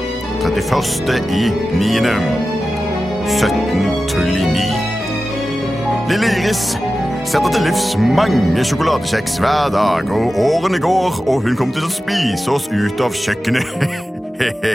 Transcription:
Already playing: B1 B2 B3 B4 B5
0.08 B4
0.22 B1 B2 A3 D4 A4 A5
0.38 B4
0.52 G#3 D4 F#4 G#4 G#5
0.67 F#3 B3 F#4 F#5
0.82 E1 E2 E3 G#3 E4 E5
0.98 G#4
1.11 F#3 G#3 E4 F#4 F#5
1.28 G#3 G#4 B4 G#5
1.41 E1 E2 G#3 A3 E4 A4 A5
1.58 B4
1.71 G#3 B3 G#4 B4 B5
1.88 B3 C#4 C#5 C#6
2.01 D#2 F#3 B3 B4 B5
2.17 F#4
2.31 F#3 A3 B3 A4 A5
2.47 B4
2.61 D#2 F#3 G#3 F#4 G#4 G#5
2.76 B4
2.91 F#3 F#4 F#5
3.07 B3
3.21 C#2 E3 G#3 G#4 G#5
3.37 G#4
3.51 E3 A3 E4 A4 A5
3.66 B3 B4 C#5 B5
3.80 C#2 E3 C#4 E4 C#5 C#6
3.96 C#5
4.11 E3 D#4 G#4 D#5 D#6
4.27 C#4 E4 E5 E6
4.40 A1 A2 F#3 F#4 F#5 F#6
4.56 F#4
4.70 F#3 C#4 E4 E5 E6
4.85 A4
5.00 A1 A2 F#3 C#4 D#4 D#5 D#6
5.15 A4
5.29 F#3 C#4 F#4 C#5 C#6
5.45 A3
5.60 A#1 A#2 C#3 G3 C#4 C#5
5.76 E4
5.90 D#3 G3 C#4 D#4 D#5
6.05 E3 E4 G4 E5
6.20 A#1 A#2 F#3 G3 C#4 F#4 F#5
6.35 G4
6.50 G3 E4 G4 G5
6.65 A#3 A#4 A#5
6.79 B1 B2 G#3 G#4 G#5
6.95 F#3 F#4 G#4 F#5
7.10 E3 G#3 E4 E5
7.25 B4
7.39 B1 B2 D#3 G#3 G#4 G#5
7.55 F#4
7.69 D#3 F#3 D#4 F#4 F#5
7.85 B4
7.99 E1 E2 F#3 G#3 F#4 F#5
8.15 G#4
8.30 G#3 E4
8.45 B4
8.59 E1 E2 E3 G#3 E4 E5
8.75 B4
8.91 G#3 G#4
9.05 B3
9.20 E1 E2 G#3
9.36 G#4
9.52 G#3 E4
9.67 B4
9.80 E1 E2 G#3 B3 E4
9.96 C#4 B4
10.12 G#3 G#4
10.27 B3 D#4
10.37 G#3 B3 E4 E5
10.41 E2 E4 G#4 B4
10.72 C#4
11.01 B3
11.31 C#4
11.57 A3 B3 D#4
11.62 F#2 A4 D#5
11.77 E4
11.90 F#4
12.21 C#4
12.52 D#4
12.77 G#3 B3 E4
12.81 G#2 E4 G#4 E5
12.97 F#4
13.11 E4
13.41 D#4
13.71 C#4

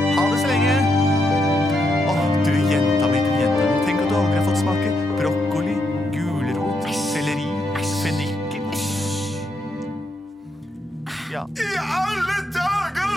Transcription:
Already playing: G2 D3 G4 B4 D5 B5
0.10 D4
0.48 G2 F4 D5 G5
0.89 D3 E4
1.31 G4 B4
1.73 D4 F5
2.17 G2 D#4 C5 D#5
2.62 G3
3.08 G4 C5
3.53 D#4 A4 D5
4.04 G2 G4 D#5
4.56 G3 D#4
5.10 D#4 G4 C5
5.69 D#4
6.26 G2 D4 B4
6.33 G3
6.40 D4
6.47 G4
6.54 B4
6.61 G5

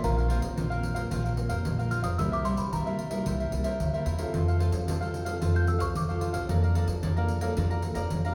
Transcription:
Already playing: F3 A#3 C4
0.03 A#1 A#2 F4 A#4 C5 F5 A#5, pandeiro
0.17 A#4 C5 F5, pandeiro
0.28 F3 A#3 C4 F4 A#4 C5 F5, pandeiro
0.41 muted cavaquinho stroke, pandeiro
0.56 A#1 F2 F4 A#4 C5 F5, pandeiro
0.70 F3 A#3 C4 A#4 C5 F5, pandeiro
0.83 pandeiro
0.94 F3 A#3 C4 A#4 C5 F5, pandeiro
1.10 A#1 A#2 F3 A#3 C4 F4 A#4 C5 F5, pandeiro
1.24 A#4 C5 F5, pandeiro
1.36 F3 A#3 C4, muted cavaquinho stroke, pandeiro
1.49 F2 A#4 C5 F5, pandeiro
1.65 A#1 F2, pandeiro
1.78 F3 A#3 C4 A#4 C5 F5, pandeiro
1.91 F4 A#4 C5 F5 F6, pandeiro
2.02 F2 A#4 C5 F5 D#6, pandeiro
2.18 C2 C3 G3 A#3 E4 A#4 C5 E5 E6, pandeiro
2.32 A#4 C5 E5 D6, pandeiro
2.44 G3 A#3 E4 A#4 C5 E5 C6, pandeiro
2.56 C3 B5, muted cavaquinho stroke, pandeiro
2.72 C2 G2 E4 A#4 C5 E5 A#5, pandeiro
2.86 G3 A#3 E4 A#4 C5 E5, pandeiro
2.99 pandeiro
3.10 G3 A#3 E4 A#4 C5 E5, pandeiro
3.25 C2 C3 G3 A#3 E4 A#4 C5 E5, pandeiro
3.40 A#4 C5 E5, pandeiro
3.52 C2 G3 A#3 E4, muted cavaquinho stroke, pandeiro
3.64 A#4 C5 E5, pandeiro
3.80 D2 G2, pandeiro
3.93 G3 A#3 E4 A#4 C5 E5, pandeiro
4.05 E2 E4 A#4 C5 E5, pandeiro
4.18 C4 F4 A4 A#4 C5 E5, pandeiro
4.33 F2 F3 F4 A4 C5 F5, pandeiro
4.48 A4 C5 F5, pandeiro
4.59 C4 F4 A4 C5 F5, pandeiro
4.72 F3, muted cavaquinho stroke, pandeiro
4.87 F2 C3 F4 A4 C5 F5, pandeiro
5.01 C4 F4 A4 C5 F5, pandeiro
5.14 pandeiro
5.25 C4 F4 A4 C5 F5, pandeiro
5.41 F2 F3 C4 F4 A4 C5 F5, pandeiro
5.54 A4 C5 F5 G6, pandeiro
5.67 C4 F4 A4 E6, muted cavaquinho stroke, pandeiro
5.79 C2 A4 C5 F5 C#6, pandeiro
5.95 F2 C3 D6, pandeiro
6.09 C4 F4 A4 C5 F5, pandeiro
6.20 F4 A4 C5 F5, pandeiro
6.33 C2 A4 C5 F5, pandeiro
6.48 F2 F3 A#3 D4 A4 D5 F5 A#5, pandeiro
6.62 D5 F5 A#5, pandeiro
6.75 A#3 D4 A4 D5 F5 A#5, pandeiro
6.88 F3, muted cavaquinho stroke, pandeiro
7.03 F2 F3 A4 D5 F5 A#5, pandeiro
7.16 A#3 D4 A4 D5 F5 A#5, pandeiro
7.28 pandeiro
7.41 A#3 D4 A4 D5 F5 A#5, pandeiro
7.57 F2 F3 A#3 D4 A4 D5 F5 A#5, pandeiro
7.70 D5 F5 A#5, pandeiro
7.82 A#3 D4 A4, muted cavaquinho stroke, pandeiro
7.94 F2 D5 F5 A#5, pandeiro
8.10 F2 F3, pandeiro
8.25 A#3 D4 A4 D5 F5 A#5, pandeiro

